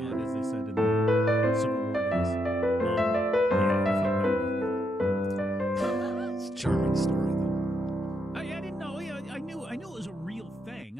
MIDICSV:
0, 0, Header, 1, 2, 480
1, 0, Start_track
1, 0, Key_signature, 0, "major"
1, 0, Tempo, 655022
1, 569, Time_signature, 4, 2, 24, 8
1, 1054, Tempo, 684151
1, 2014, Tempo, 715137
1, 2974, Tempo, 768246
1, 3454, Tempo, 800000
1, 3934, Tempo, 853485
1, 6761, End_track
2, 0, Start_track
2, 0, Title_t, "Grand piano"
2, 0, Program_c, 0, 0
2, 83, Note_on_c, 0, 60, 39
2, 88, Note_on_c, 0, 64, 44
2, 429, Note_off_c, 0, 60, 0
2, 432, Note_off_c, 0, 64, 0
2, 564, Note_on_c, 0, 69, 78
2, 566, Note_on_c, 0, 45, 61
2, 784, Note_off_c, 0, 69, 0
2, 790, Note_on_c, 0, 71, 77
2, 922, Note_off_c, 0, 71, 0
2, 933, Note_on_c, 0, 74, 85
2, 1039, Note_off_c, 0, 45, 0
2, 1048, Note_on_c, 0, 72, 68
2, 1054, Note_on_c, 0, 60, 38
2, 1055, Note_off_c, 0, 74, 0
2, 1055, Note_on_c, 0, 64, 38
2, 1397, Note_off_c, 0, 60, 0
2, 1397, Note_off_c, 0, 64, 0
2, 1407, Note_off_c, 0, 72, 0
2, 1409, Note_on_c, 0, 74, 73
2, 1528, Note_on_c, 0, 76, 67
2, 1530, Note_off_c, 0, 74, 0
2, 1534, Note_on_c, 0, 41, 50
2, 1765, Note_on_c, 0, 74, 66
2, 1771, Note_off_c, 0, 76, 0
2, 1888, Note_on_c, 0, 71, 62
2, 1890, Note_off_c, 0, 74, 0
2, 2002, Note_off_c, 0, 41, 0
2, 2009, Note_on_c, 0, 72, 66
2, 2012, Note_off_c, 0, 71, 0
2, 2012, Note_on_c, 0, 57, 40
2, 2019, Note_on_c, 0, 65, 41
2, 2126, Note_on_c, 0, 76, 86
2, 2128, Note_off_c, 0, 72, 0
2, 2240, Note_on_c, 0, 74, 67
2, 2244, Note_off_c, 0, 76, 0
2, 2350, Note_off_c, 0, 57, 0
2, 2354, Note_off_c, 0, 65, 0
2, 2360, Note_off_c, 0, 74, 0
2, 2368, Note_on_c, 0, 71, 81
2, 2484, Note_on_c, 0, 72, 82
2, 2485, Note_off_c, 0, 71, 0
2, 2490, Note_on_c, 0, 43, 60
2, 2604, Note_off_c, 0, 72, 0
2, 2609, Note_on_c, 0, 74, 67
2, 2718, Note_on_c, 0, 76, 79
2, 2728, Note_off_c, 0, 74, 0
2, 2845, Note_off_c, 0, 76, 0
2, 2846, Note_on_c, 0, 72, 67
2, 2963, Note_off_c, 0, 43, 0
2, 2973, Note_off_c, 0, 72, 0
2, 2976, Note_on_c, 0, 71, 67
2, 2979, Note_on_c, 0, 60, 34
2, 2981, Note_on_c, 0, 64, 34
2, 3189, Note_off_c, 0, 71, 0
2, 3210, Note_on_c, 0, 69, 57
2, 3323, Note_off_c, 0, 60, 0
2, 3325, Note_off_c, 0, 64, 0
2, 3429, Note_off_c, 0, 69, 0
2, 3449, Note_on_c, 0, 71, 59
2, 3455, Note_on_c, 0, 43, 38
2, 3681, Note_on_c, 0, 74, 58
2, 3689, Note_off_c, 0, 71, 0
2, 3807, Note_off_c, 0, 74, 0
2, 3809, Note_on_c, 0, 72, 65
2, 3920, Note_off_c, 0, 43, 0
2, 3932, Note_on_c, 0, 74, 61
2, 3933, Note_off_c, 0, 72, 0
2, 3939, Note_on_c, 0, 59, 35
2, 3940, Note_on_c, 0, 65, 35
2, 4283, Note_off_c, 0, 59, 0
2, 4283, Note_off_c, 0, 65, 0
2, 4408, Note_on_c, 0, 36, 45
2, 4410, Note_on_c, 0, 43, 38
2, 4413, Note_off_c, 0, 74, 0
2, 4413, Note_on_c, 0, 52, 38
2, 4413, Note_on_c, 0, 72, 48
2, 4416, Note_on_c, 0, 55, 39
2, 4416, Note_on_c, 0, 64, 41
2, 4418, Note_on_c, 0, 60, 41
2, 4553, Control_c, 0, 64, 127
2, 6208, Note_off_c, 0, 36, 0
2, 6211, Note_off_c, 0, 43, 0
2, 6214, Note_off_c, 0, 52, 0
2, 6214, Note_off_c, 0, 72, 0
2, 6216, Note_off_c, 0, 55, 0
2, 6217, Note_off_c, 0, 64, 0
2, 6219, Note_off_c, 0, 60, 0
2, 6761, End_track
0, 0, End_of_file